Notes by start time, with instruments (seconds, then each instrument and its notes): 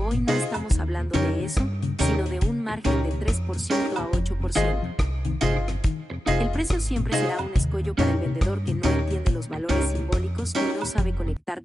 Already playing: fingered electric bass G#1
0.11 tonewheel organ F2 C3, clean electric guitar A#2, closed hi-hat
0.27 clean electric guitar C3 D#4 G#4 C5, tonewheel organ G#3 D#4 F4, grand piano F4 G#4 D#5, open hi-hat, tambourine
0.54 tonewheel organ F2 C3, closed hi-hat, high woodblock
0.70 fingered electric bass D#2, clean electric guitar D#3, kick, closed hi-hat
0.99 tonewheel organ D#2 A#2
1.13 fingered electric bass F2, clean electric guitar C#3 C#4 G4 A#4, tonewheel organ G3 C#4 D#4, grand piano D#4 G4 C#5, closed hi-hat, tambourine
1.40 tonewheel organ D#2 A#2, clean electric guitar D#3
1.57 fingered electric bass G2, kick, cross-stick, closed hi-hat
1.82 tonewheel organ D#2 A#2, clean electric guitar C#3, closed hi-hat
1.99 fingered electric bass D#2, clean electric guitar C3 C#4 G4 A#4, tonewheel organ G3 C#4 D#4, grand piano D#4 G4 C#5, closed hi-hat, tambourine
2.25 tonewheel organ D#2 A#2, closed hi-hat
2.41 clean electric guitar C#3, kick, closed hi-hat
2.69 tonewheel organ D#2 A#2, muted clean electric guitar stroke
2.85 fingered electric bass C#2, clean electric guitar A#2 C#4 G4 A#4, tonewheel organ G3 C#4 D#4, grand piano D#4 G4 C#5, closed hi-hat, tambourine
3.11 tonewheel organ D#2 A#2, closed hi-hat
3.28 fingered electric bass F2, kick, cross-stick, closed hi-hat
3.53 tonewheel organ D#2 A#2, closed hi-hat
3.70 tonewheel organ G3 C#4 D#4, clean electric guitar C#4 G4 A#4, grand piano D#4 G4 C#5, open hi-hat, tambourine
3.96 tonewheel organ D#2 A#2, grand piano G4 C#5, closed hi-hat, high woodblock
4.13 fingered electric bass F1, clean electric guitar F3, kick, closed hi-hat
4.40 tonewheel organ F2 C3
4.55 fingered electric bass G#1, clean electric guitar D#3 D#4 G#4 C5, tonewheel organ G#3 D#4 F4, grand piano F4 G#4 D#5, closed hi-hat, tambourine
4.82 tonewheel organ F2 C3, clean electric guitar F3
4.99 fingered electric bass C2, kick, cross-stick, closed hi-hat
5.25 tonewheel organ F2 C3, clean electric guitar D#3, closed hi-hat
5.41 fingered electric bass G1, clean electric guitar C3 D#4 G#4 C5, tonewheel organ G#3 D#4 F4, grand piano F4 G#4 D#5, closed hi-hat, tambourine
5.68 tonewheel organ F2 C3, cross-stick, closed hi-hat
5.84 clean electric guitar D#3, kick, closed hi-hat
6.10 tonewheel organ F2 C3, muted clean electric guitar stroke
6.26 fingered electric bass F1, clean electric guitar C3 D#4 G#4 C5, tonewheel organ G#3 D#4 F4, grand piano F4 G#4 D#5, closed hi-hat, tambourine
6.53 tonewheel organ F2 C3, closed hi-hat
6.70 fingered electric bass G#1, kick, cross-stick, closed hi-hat
6.95 tonewheel organ F2 C3, clean electric guitar A#2, closed hi-hat
7.12 clean electric guitar C3 D#4 G#4 C5, tonewheel organ G#3 D#4 F4, grand piano F4 G#4 D#5, open hi-hat, tambourine
7.39 tonewheel organ F2 C3, closed hi-hat, high woodblock
7.55 fingered electric bass D#2, clean electric guitar C3, kick, closed hi-hat
7.81 tonewheel organ D#2 A#2
7.98 fingered electric bass F2, clean electric guitar A#2 C#4 G4 A#4, tonewheel organ G3 C#4 D#4, grand piano D#4 G4 C#5, closed hi-hat, tambourine
8.25 tonewheel organ D#2 A#2, clean electric guitar C3
8.41 fingered electric bass G2, kick, cross-stick, closed hi-hat
8.67 tonewheel organ D#2 A#2, clean electric guitar C#3, closed hi-hat
8.83 fingered electric bass D#2, clean electric guitar A#2 C#4 G4 A#4, tonewheel organ G3 C#4 D#4, grand piano D#4 G4 C#5, cross-stick, closed hi-hat, tambourine
9.10 tonewheel organ D#2 A#2, closed hi-hat
9.26 clean electric guitar A#2, kick, closed hi-hat
9.53 tonewheel organ D#2 A#2, muted clean electric guitar stroke
9.69 fingered electric bass C#2, clean electric guitar G2 C#4 G4 A#4, tonewheel organ G3 C#4 D#4, grand piano D#4 G4 C#5, closed hi-hat, tambourine
9.95 tonewheel organ D#2 A#2, closed hi-hat
10.12 fingered electric bass F2, kick, cross-stick, closed hi-hat
10.38 tonewheel organ D#2 A#2, closed hi-hat
10.55 tonewheel organ G3 C#4 D#4, clean electric guitar C#4 G4 A#4, grand piano D#4 G4 C#5, open hi-hat, tambourine
10.81 tonewheel organ D#2 A#2, closed hi-hat, high woodblock
10.98 fingered electric bass F1, clean electric guitar F3, kick, closed hi-hat
11.26 tonewheel organ F2 C3